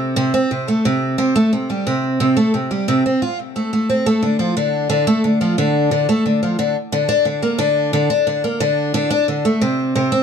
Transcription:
twelve-string acoustic guitar
Already playing: C3
0.16 C3
0.34 C4
0.51 C3
0.68 A3
0.85 C3
1.18 C3
1.36 A3
1.53 C3
1.70 G3
1.87 C3
2.20 C3
2.37 A3
2.54 C3
2.71 G3
2.88 C3
3.06 C4
3.22 F4
3.56 A3
3.73 A3
3.90 C4
4.06 A3
4.22 D3
4.39 F3
4.57 D3
4.90 D3
5.07 A3
5.24 D3
5.41 F3
5.58 D3
5.91 D3
6.09 A3
6.26 D3
6.43 F3
6.59 D3
6.92 D3
7.09 D4
7.25 D3
7.42 A#3
7.59 D3
7.93 D3
8.10 D4
8.27 D3
8.44 A#3
8.60 D3
8.94 D3
9.11 D4
9.28 D3
9.45 A3
9.61 C3
9.96 C3
10.12 C4

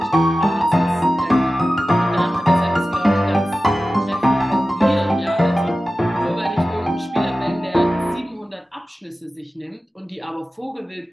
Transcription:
honky-tonk piano
0.01 A5
0.13 E2 E3 G5 A#5 C#6
0.43 G3 A#3 E4 A5
0.61 A#5
0.72 F1 F2 D#5 F5 A5
1.02 F3 C4 D#4 A#5
1.18 C6
1.30 C2 C3 D6
1.59 F3 C4 D#4 D#6
1.78 F6
1.88 A#1 A#2 F5 A#5 D6
2.17 F3 A#3 D4 C6
2.34 D6
2.46 F1 F2 D5 F5 A#5
2.75 F3 A#3 D4 F6
2.93 D6
3.05 G1 G2 B4 D5 F5
3.35 G3 B3 D4 G5
3.52 A5
3.64 D1 D2 F5 G5 B5
3.94 G3 B3 D4 C6
4.12 D6
4.23 C2 C3 E5 G5 A#5
4.40 A5
4.52 G3 C4 E4 A#5
4.69 C6
4.81 G1 G2 C5 E5 A5
5.10 G3 C4 E4 G5
5.27 E5
5.39 F1 F2 A#4 D5 F5
5.57 G5
5.67 F3 A#3 D4 F5
5.86 A5
5.99 A#1 A#2
6.16 A#5
6.28 F3 A#3 D4
6.45 G5
6.56 F1 F2 D#5 F5 A5
6.86 F3 C4 D#4 G5
7.15 C2 C3 D#5 F5 A5
7.47 F3 C4 D#4
7.74 A#1 F2 F3 A#3 D4 F4 A#5

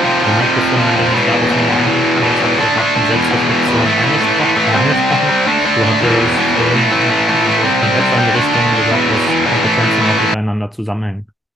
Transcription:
distorted electric guitar
0.04 F2 C3 F3
0.22 F2 C3 F3
0.40 F2 C3 F3
0.77 F2 C3 F3
0.95 F2 C3 F3
1.13 E2 B2 E3
1.50 E2 B2 E3
1.68 E2 B2 E3
1.86 E2 B2 E3
2.22 E2 B2 E3
2.41 E2 B2 E3
2.59 D3 A3 D4
2.76 D3 A3 D4
2.95 D3 A3 D4
3.12 E2 B2 E3
3.30 E2 B2 E3
3.49 E2 B2 E3
3.67 E2 B2 E3
3.85 A2 E3 A3
4.03 A2 E3 A3
4.21 A2 E3 A3
4.39 A2 E3 A3
4.56 A2 E3 A3
4.73 C3 G3 C4
4.92 C3 G3 C4
5.10 C3 G3 C4
5.28 C3 G3 C4
5.46 D3 A3 D4
5.64 D3 A3 D4
5.82 D3 A3 D4
6.00 E2 B2 E3
6.18 E2 B2 E3
6.37 E2 B2 E3
6.55 E2 B2 E3
6.73 A2 E3 A3
6.91 A2 E3 A3
7.09 A2 E3 A3
7.28 A2 E3 A3
7.46 A2 E3 A3
7.63 C3 G3 C4
7.82 C3 G3 C4
7.99 C3 G3 C4
8.18 C3 G3 C4
8.35 D3 A3 D4
8.54 D3 A3 D4
8.73 D3 A3 D4
8.91 E2 B2 E3
9.09 E2 B2 E3
9.27 E2 B2 E3
9.46 E2 B2 E3
9.63 A2 E3 A3
9.82 A2 E3 A3
10.00 A2 E3 A3
10.18 A2 E3 A3

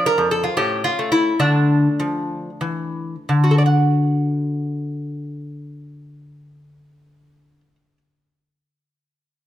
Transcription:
lute
Already playing: F3 D4
0.06 A#4
0.18 F2
0.31 A4
0.44 F4
0.57 A2 C#4 G4
0.84 F4
0.99 A3
1.12 E4
1.40 D3 A3 D4
2.00 F3
2.61 E3
3.29 D3
3.44 F#4
3.51 A4
3.58 D5
3.66 F#5

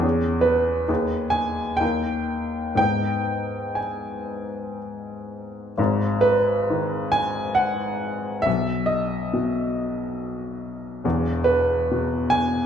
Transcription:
upright piano
Already playing: E2
0.03 C#4 G#4
0.41 B4
0.88 D#2 D#4 G#4
1.30 G#5
1.77 D#2 D#4 G5
1.81 A#4
2.75 G#2 B3 D#4 B4 G5
3.75 G#5
5.78 G#1 G#2
6.21 B4
6.70 D#3
7.12 G#5
7.55 F#5
8.42 E5
8.46 B1
8.86 D#5
9.34 B2
11.04 E1 E2
11.44 B4
11.91 B2
12.30 G#5

